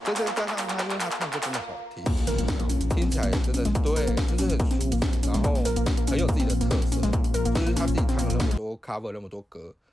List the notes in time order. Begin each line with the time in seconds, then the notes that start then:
Already playing: A#2 F3 F4 A#4 F5 A#5, riser
0.06 clap, closed hi-hat
0.16 A#3, clap, open hi-hat, shaker
0.27 A#3, snare, clap, closed hi-hat, shaker
0.37 A#3, kick, clap, closed hi-hat, shaker
0.48 clap, open hi-hat
0.58 A#3, clap, open hi-hat, shaker
0.69 clap, closed hi-hat, shaker
0.79 A#3, kick, snare, clap, closed hi-hat, shaker
0.90 clap, closed hi-hat
1.00 A#3, clap, open hi-hat, shaker
1.11 snare, clap, closed hi-hat, shaker
1.21 A#3, kick, snare, clap, closed hi-hat, shaker
1.33 clap, closed hi-hat, shaker
1.43 A#3, kick, snare, clap, open hi-hat, shaker
1.54 snare, clap, closed hi-hat, shaker
2.06 A#2 F3 A#3, kick, closed hi-hat, crash, impact, shaker
2.17 snare, open hi-hat
2.27 A#1 A#4, snare, open hi-hat, shaker
2.38 A#1 A#3, closed hi-hat, shaker
2.48 kick, snare, closed hi-hat, shaker
2.60 A#3, closed hi-hat
2.69 A#1 C#4, open hi-hat, shaker
2.81 A#1, closed hi-hat, shaker
2.91 A#3, kick, closed hi-hat, shaker
3.02 C4, snare, closed hi-hat
3.12 A#1, open hi-hat, shaker
3.23 A#1 A#3, closed hi-hat, shaker
3.33 C4, kick, snare, closed hi-hat, shaker
3.44 closed hi-hat
3.54 A#1 C#4, open hi-hat, shaker
3.65 A#1 G#3, snare, closed hi-hat, shaker
3.75 A#3, kick, closed hi-hat, shaker
3.86 open hi-hat
3.96 A#1 A#4, open hi-hat, shaker
4.07 A#1 A#3, closed hi-hat, shaker
4.17 kick, snare, closed hi-hat, shaker
4.29 A#3, closed hi-hat
4.38 A#1 C#4, snare, open hi-hat, shaker
4.50 A#1, closed hi-hat, shaker
4.60 A#3, kick, closed hi-hat, shaker
4.71 C4, snare, closed hi-hat
4.81 A#1, open hi-hat, shaker
4.92 A#1 A#3, closed hi-hat, shaker
5.02 C4, kick, snare, closed hi-hat, shaker
5.13 snare, closed hi-hat
5.23 A#1 C#4, open hi-hat, shaker
5.34 A#1 G#3, snare, closed hi-hat, shaker
5.44 A#3, kick, closed hi-hat, shaker
5.55 snare, open hi-hat
5.65 A#1 A#4, snare, open hi-hat, shaker
5.76 A#1 A#3, closed hi-hat, shaker
5.86 kick, snare, closed hi-hat, shaker
5.97 A#3, closed hi-hat
6.07 A#1 C#4, open hi-hat, shaker
6.19 A#1, closed hi-hat, shaker
6.29 A#3, kick, closed hi-hat, shaker
6.40 C4, snare, closed hi-hat
6.50 A#1, open hi-hat, shaker
6.61 A#1 A#3, closed hi-hat, shaker
6.71 C4, kick, snare, closed hi-hat, shaker
6.82 closed hi-hat
6.92 A#1 C#4, open hi-hat, shaker
7.03 A#1 G#3, snare, closed hi-hat, shaker
7.13 A#3, kick, closed hi-hat, shaker
7.24 open hi-hat
7.34 A#1 A#4, open hi-hat, shaker
7.45 A#1 A#3, closed hi-hat, shaker
7.55 kick, snare, closed hi-hat, shaker
7.66 A#3, closed hi-hat
7.76 A#1 C#4, snare, open hi-hat, shaker
7.88 A#1, closed hi-hat, shaker
7.97 A#3, kick, closed hi-hat, shaker
8.09 C4, snare, closed hi-hat
8.19 A#1 A#3, open hi-hat, shaker
8.30 A#1, closed hi-hat, shaker
8.40 A#3, kick, snare, closed hi-hat, shaker
8.51 G#3, snare, closed hi-hat